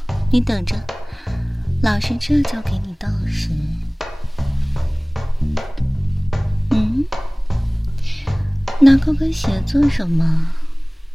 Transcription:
0.09 G1, cajon bass
0.33 cajon slap
0.48 cajon slap
0.71 cajon bass
0.89 cajon slap
1.10 muted fingered electric bass stroke, cajon slap
1.27 A#1, cajon bass
1.50 cajon slap
1.64 F1, cajon slap
1.90 cajon slap
2.04 muted fingered electric bass stroke, cajon bass
2.26 cajon slap
2.29 E1, cajon slap
2.45 muted fingered electric bass stroke, cajon slap
2.65 G1, cajon bass
2.83 cajon slap
3.05 G#1, cajon slap
3.21 A1, cajon slap
3.44 cajon slap
3.60 cajon slap
3.82 cajon slap
4.01 cajon slap
4.22 muted fingered electric bass stroke, cajon slap
4.39 C#2, cajon bass
4.62 cajon slap
4.76 D2, cajon bass
5.02 cajon slap
5.16 muted fingered electric bass stroke, cajon bass
5.38 cajon slap
5.41 D2, cajon slap
5.57 cajon slap
5.80 C2
5.95 F#1, cajon slap
6.17 cajon slap
6.33 G1, cajon bass
6.57 cajon slap
6.71 cajon bass
6.94 cajon slap
7.12 cajon slap
7.34 cajon slap
7.50 A1, cajon bass
7.73 cajon slap
7.87 F1, cajon slap
8.27 G1, cajon bass
8.49 cajon slap
8.68 cajon slap
8.88 A1, cajon bass
9.08 G#1
9.28 cajon slap
9.44 A1, cajon bass
9.68 cajon slap
9.83 cajon bass

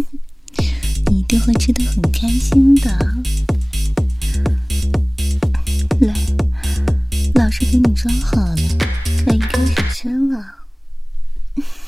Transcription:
0.59 kick, closed hi-hat
0.83 G#1, open hi-hat
0.95 G#1, closed hi-hat
1.07 kick, closed hi-hat
1.31 G#1, open hi-hat
1.44 closed hi-hat
1.55 kick, closed hi-hat
1.68 closed hi-hat
1.80 G#1, open hi-hat
1.92 closed hi-hat
2.04 kick, closed hi-hat
2.16 closed hi-hat
2.28 G#1, open hi-hat
2.40 G#1, closed hi-hat
2.52 kick, closed hi-hat
2.76 G#1, open hi-hat
2.89 G#1, closed hi-hat
3.01 kick, closed hi-hat
3.25 G#1, open hi-hat
3.37 closed hi-hat
3.49 kick, closed hi-hat
3.61 closed hi-hat
3.73 G#1, open hi-hat
3.86 closed hi-hat
3.97 kick, closed hi-hat
4.10 closed hi-hat
4.22 G#1, open hi-hat
4.34 C#2, closed hi-hat
4.46 kick, closed hi-hat
4.70 C#2, open hi-hat
4.82 C#2, closed hi-hat
4.94 kick, closed hi-hat
5.18 C#2, open hi-hat
5.31 closed hi-hat
5.43 kick, closed hi-hat
5.55 closed hi-hat
5.67 C#2, open hi-hat
5.79 closed hi-hat
5.91 kick, closed hi-hat
6.03 closed hi-hat
6.15 C#2, open hi-hat
6.27 C#2, closed hi-hat
6.39 kick, closed hi-hat
6.63 C#2, open hi-hat
6.76 C#2, closed hi-hat
6.88 kick, closed hi-hat
7.12 C#2, open hi-hat
7.24 closed hi-hat
7.36 kick, closed hi-hat
7.49 closed hi-hat
7.60 C#2, open hi-hat
7.73 closed hi-hat
7.85 kick, closed hi-hat
7.97 closed hi-hat
8.09 G#1, open hi-hat
8.21 D#1, closed hi-hat
8.33 kick, closed hi-hat, shaker
8.46 shaker
8.57 D#2, open hi-hat, shaker
8.69 D#2, closed hi-hat, shaker
8.81 kick, clap, closed hi-hat, shaker
8.94 shaker
9.05 D#2, open hi-hat, shaker
9.18 closed hi-hat, shaker
9.30 kick, closed hi-hat, shaker
9.42 clap, closed hi-hat, shaker
9.54 D#2, cross-stick, open hi-hat, shaker
9.66 closed hi-hat, shaker
9.78 kick, clap, closed hi-hat, shaker
9.90 closed hi-hat, shaker

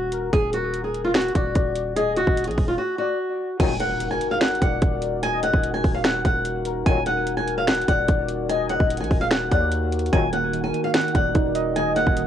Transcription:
Already playing: D#1 F#4
0.12 A#4, closed hi-hat
0.33 D#1 G#4, kick, closed hi-hat
0.53 F#4 A#4, closed hi-hat
0.74 closed hi-hat
0.84 G#4
0.94 closed hi-hat
1.05 F4
1.14 F#4, finger snap, snare, closed hi-hat
1.22 closed hi-hat
1.28 closed hi-hat
1.35 D#1 F#4 D5, kick, closed hi-hat
1.55 D#1, kick, closed hi-hat
1.75 closed hi-hat
1.96 G#4 D#5, closed hi-hat
2.16 F#4, closed hi-hat
2.27 D#1, kick
2.37 closed hi-hat
2.44 A#1 G#4, closed hi-hat
2.51 closed hi-hat
2.58 D#1, kick, open hi-hat
2.68 F4
2.78 F#4
2.98 F#4 D5
3.60 D#1 A#2 D#3 F#3 D#4 F#4 A#4 G#5, kick, closed hi-hat, crash, impact
3.80 A#4 F#5, closed hi-hat
4.00 closed hi-hat
4.11 G#5
4.21 closed hi-hat
4.31 F5
4.41 F#5, finger snap, snare, closed hi-hat
4.48 closed hi-hat
4.55 closed hi-hat
4.62 D#1 D5 F#5, kick, closed hi-hat
4.82 D#1, kick, closed hi-hat
5.02 closed hi-hat
5.23 D#5 G#5, closed hi-hat
5.43 F#5, closed hi-hat
5.54 D#1, kick
5.64 closed hi-hat
5.74 G#5
5.84 D#1, kick, open hi-hat
5.94 F5
6.04 F#5, finger snap, snare, closed hi-hat
6.25 D#1 F#5, kick, closed hi-hat
6.45 closed hi-hat
6.65 A#4, closed hi-hat
6.86 D#1 A#2 D#3 F#3 F#4 G#5, kick, closed hi-hat
7.06 A#4 F#5, closed hi-hat
7.27 closed hi-hat
7.37 G#5
7.48 closed hi-hat
7.58 F5
7.67 F#5, finger snap, snare, closed hi-hat
7.75 closed hi-hat
7.81 closed hi-hat
7.88 D#1 D5 F#5, kick, closed hi-hat
8.08 D#1, kick, closed hi-hat
8.29 closed hi-hat
8.49 D#5 G#5, closed hi-hat
8.69 F#5, closed hi-hat
8.80 D#1, kick
8.90 closed hi-hat
8.97 A#1 G#5, closed hi-hat
9.04 closed hi-hat
9.11 D#1, kick, open hi-hat
9.21 F5
9.31 F#5, finger snap, snare, closed hi-hat
9.51 D#2 D5 F#5, kick, closed hi-hat
9.72 closed hi-hat
9.92 closed hi-hat
9.99 closed hi-hat
10.06 closed hi-hat
10.13 D#1 A#2 D#3 F#3 D#4 G#5, kick, closed hi-hat
10.33 A#3 A#4 F#5, closed hi-hat
10.53 D#3, closed hi-hat
10.64 G#5
10.73 D#3, closed hi-hat
10.84 F5
10.94 D#3 F#5, finger snap, snare, closed hi-hat
11.01 closed hi-hat
11.08 closed hi-hat
11.15 D#1 D5 F#5, kick, closed hi-hat
11.35 D#1 D#4, kick, closed hi-hat
11.55 D#5, closed hi-hat
11.76 D#3 D#5 G#5, closed hi-hat
11.96 A#3 F#5, closed hi-hat
12.07 D#1, kick
12.17 D#3, closed hi-hat

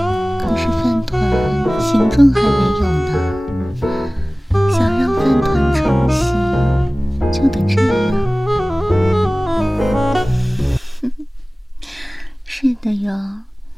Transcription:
0.00 F#4
0.09 F#2
0.43 E2 F#3 B3 E4 G#4
0.47 E4
0.77 A1
1.10 B1 F#4
1.32 A3 D#4 G#4 B4
1.43 C#2
1.64 E3 A3 D#4 E4 F#4, muted upright bass stroke
1.78 A1
2.00 G#3 C#4 F#4 A4
2.12 B1
2.36 G#4
2.46 C#2 G#3 C#4 F#4 A4
2.57 B1
2.69 A1
2.80 D#2 F#4
3.13 E2 C#4 F#4 G#4 A4
3.35 muted upright bass stroke
3.48 F#2
3.59 E2
3.70 B1
3.81 E2 F#3 B3 E4 A4
4.16 D#2
4.37 muted upright bass stroke
4.50 G2 G4
4.73 E4
4.84 F2
4.88 F4
5.07 G4
5.17 D#2 D#3 G#3 C#4 G4 G#4
5.29 C#2
5.41 A#1 G4
5.52 C#2 F4
5.76 D#4
5.84 C2 G3 C4 F4 A#4
5.89 C#4
6.08 D#4
6.19 A#1 F4
6.53 C2 F3 A#3 D#4 G#4
6.86 C#2
7.20 D#2 F3 A#3 D#4 G#4
7.54 G2
7.77 A4
7.88 G#2 F3 A#3 D#4 G#4 A#4
8.12 G4
8.22 B2 F#4
8.46 G#4
8.56 E2 F#4
8.70 E4
8.81 G#4
8.89 F#2 E3 A3 D#4 F#4 A4
9.13 G#4
9.23 F#1 F#4
9.47 E4
9.56 G#1
9.61 D#4
9.79 A3 C4 D#4 G#4 B4
9.90 A1 C#4
10.15 F#4
10.25 B1
10.59 C#2
10.70 B1

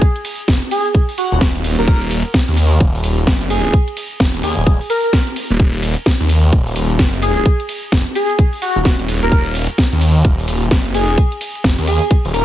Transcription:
0.01 kick, closed hi-hat, ride, shaker
0.16 closed hi-hat
0.25 open hi-hat, ride, shaker
0.39 closed hi-hat, shaker
0.48 F1, kick, snare, closed hi-hat, ride, shaker
0.62 closed hi-hat
0.71 G#4, open hi-hat, ride, shaker
0.86 closed hi-hat, shaker
0.95 kick, closed hi-hat, ride, shaker
1.09 open hi-hat
1.18 F#4, open hi-hat, ride, shaker
1.32 D#1, closed hi-hat, shaker
1.41 kick, snare, closed hi-hat, ride, shaker
1.55 D#1, closed hi-hat
1.64 open hi-hat, ride, shaker
1.79 D#1 A#4, closed hi-hat, shaker
1.88 D#1 A#4, kick, closed hi-hat, ride, shaker
2.02 closed hi-hat
2.11 open hi-hat, ride, shaker
2.25 closed hi-hat, shaker
2.34 kick, snare, closed hi-hat, ride, shaker
2.48 D#2, closed hi-hat
2.57 open hi-hat, ride, shaker
2.71 closed hi-hat, shaker
2.80 D#1, kick, closed hi-hat, ride, shaker
2.95 open hi-hat
3.04 D#1, open hi-hat, ride, shaker
3.18 closed hi-hat, shaker
3.27 F#1, kick, snare, closed hi-hat, ride, shaker
3.41 closed hi-hat
3.50 G#4, open hi-hat, ride, shaker
3.64 G#4, closed hi-hat, shaker
3.73 kick, closed hi-hat, ride, shaker
3.88 closed hi-hat
3.97 open hi-hat, ride, shaker
4.11 closed hi-hat, shaker
4.20 F1, kick, snare, closed hi-hat, ride, shaker
4.34 D#1, closed hi-hat
4.43 D#2 G#4, open hi-hat, ride, shaker
4.57 D#1, closed hi-hat, shaker
4.67 kick, closed hi-hat, ride, shaker
4.81 open hi-hat
4.90 A#4, open hi-hat, ride, shaker
5.04 A#4, closed hi-hat, shaker
5.13 kick, snare, closed hi-hat, ride, shaker
5.27 closed hi-hat
5.36 open hi-hat, ride, shaker
5.50 D#1, closed hi-hat, shaker
5.60 D#1, kick, closed hi-hat, ride, shaker
5.74 closed hi-hat
5.83 open hi-hat, ride, shaker
5.97 closed hi-hat, shaker
6.06 kick, snare, closed hi-hat, ride, shaker
6.20 D#2, closed hi-hat
6.29 open hi-hat, ride, shaker
6.43 closed hi-hat, shaker
6.53 D#1, kick, closed hi-hat, ride, shaker
6.67 open hi-hat
6.76 D#1, open hi-hat, ride, shaker
6.90 closed hi-hat, shaker
6.99 F#1, kick, snare, closed hi-hat, ride, shaker
7.13 closed hi-hat
7.22 G#4, open hi-hat, ride, shaker
7.37 G#4, closed hi-hat, shaker
7.46 kick, closed hi-hat, ride, shaker
7.60 closed hi-hat
7.69 open hi-hat, ride, shaker
7.83 closed hi-hat, shaker
7.92 F1, kick, snare, closed hi-hat, ride, shaker
8.06 closed hi-hat
8.15 G#4, open hi-hat, ride, shaker
8.30 closed hi-hat, shaker
8.39 kick, closed hi-hat, ride, shaker
8.53 open hi-hat
8.62 F#4, open hi-hat, ride, shaker
8.76 D#1, closed hi-hat, shaker
8.85 kick, snare, closed hi-hat, ride, shaker
8.99 D#1, closed hi-hat
9.08 open hi-hat, ride, shaker
9.23 D#1 A#4, closed hi-hat, shaker
9.32 D#1 A#4, kick, closed hi-hat, ride, shaker
9.46 closed hi-hat
9.55 open hi-hat, ride, shaker
9.69 closed hi-hat, shaker
9.78 kick, snare, closed hi-hat, ride, shaker
9.92 D#2, closed hi-hat
10.01 open hi-hat, ride, shaker
10.16 closed hi-hat, shaker
10.25 D#1, kick, closed hi-hat, ride, shaker
10.39 open hi-hat
10.48 D#1, open hi-hat, ride, shaker
10.62 closed hi-hat, shaker
10.71 F#1, kick, snare, closed hi-hat, ride, shaker
10.85 closed hi-hat
10.94 G#4, open hi-hat, ride, shaker
11.09 G#4, closed hi-hat, shaker
11.18 kick, closed hi-hat, ride, shaker
11.32 closed hi-hat
11.41 open hi-hat, ride, shaker
11.55 closed hi-hat, shaker
11.64 F1, kick, snare, closed hi-hat, ride, shaker
11.78 D#2, closed hi-hat
11.87 G#4, open hi-hat, ride, shaker
12.02 closed hi-hat, shaker
12.11 kick, closed hi-hat, ride, shaker
12.25 D#1, open hi-hat
12.34 A#4, open hi-hat, ride, shaker

